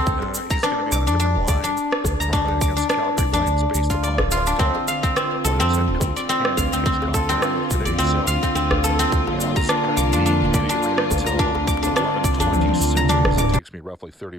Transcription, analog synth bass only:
0.07 0.18 D2 loud
0.92 1.09 C2 medium
1.08 1.38 F2 medium
1.36 1.45 D1 medium
1.48 1.59 D2 medium
2.05 2.16 D2 medium
2.21 2.84 D2 medium
3.18 3.35 C2 medium
3.33 3.42 F2 medium
3.46 3.67 D2 loud
3.75 4.20 D2 loud
4.19 4.53 D1 medium
4.60 4.70 D2 medium
5.45 5.61 C2 medium
5.60 5.90 F2 medium
5.88 5.97 D1 medium
6.01 6.12 D2 medium
6.57 6.68 D2 medium
6.73 7.36 D2 medium
7.71 7.88 C2 medium
7.86 7.95 F2 medium
7.99 8.19 D2 loud
8.27 8.38 D2 loud
8.56 9.06 D2 medium
9.13 9.23 D2 medium
9.98 10.15 C2 medium
10.14 10.43 F2 medium
10.42 10.50 D1 loud
10.54 10.65 D2 medium
11.11 11.21 D2 medium
11.27 11.90 D2 medium
12.24 12.41 C2 medium
12.40 12.48 F2 medium
12.52 12.72 D2 loud
12.81 13.26 D2 loud
13.25 13.59 D1 loud

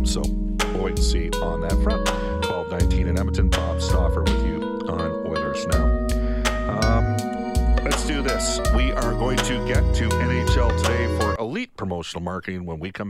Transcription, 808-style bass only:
0.00 0.22 E1 loud
0.24 0.83 E1 loud
0.82 0.96 G#1 medium
0.97 1.67 E1 loud
1.70 2.30 E1 loud
2.28 2.43 E2 medium
2.80 3.35 D#2 loud
3.38 3.88 D#2 loud
3.90 4.25 D#2 loud
5.73 6.08 G#1 loud
6.10 6.69 G#1 loud
6.67 6.82 D#3 loud
6.82 7.17 G#2 loud
7.56 8.61 G#1 loud
8.65 9.71 E1 loud
9.75 10.45 E2 loud
10.48 11.36 E2 loud

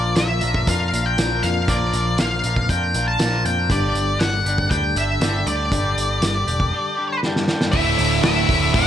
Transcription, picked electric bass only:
0.00 0.15 A#1 medium
0.17 0.40 A#1 medium
0.43 0.65 A#1 medium
0.68 0.90 F2 medium
0.93 1.16 A#1 medium
1.18 1.41 A#1 medium
1.43 1.66 F2 medium
1.68 1.91 A#1 medium
1.94 2.17 A#1 medium
2.19 2.42 A#1 medium
2.44 2.67 A#1 medium
2.69 2.92 F2 medium
2.94 3.18 A#1 medium
3.19 3.43 A#1 medium
3.45 3.68 F2 medium
3.70 3.93 G1 medium
3.94 4.18 G1 medium
4.19 4.43 G1 medium
4.45 4.68 G1 medium
4.71 4.94 D2 medium
4.95 5.19 G1 medium
5.20 5.44 G1 medium
5.45 5.69 D2 medium
5.72 5.95 G1 medium
5.96 6.20 G1 medium
6.22 6.45 G1 medium
6.47 6.70 E1 medium
7.73 7.94 D1 medium
7.99 8.19 D1 medium
8.23 8.44 D1 medium
8.49 8.69 D1 medium
8.74 8.86 D1 loud

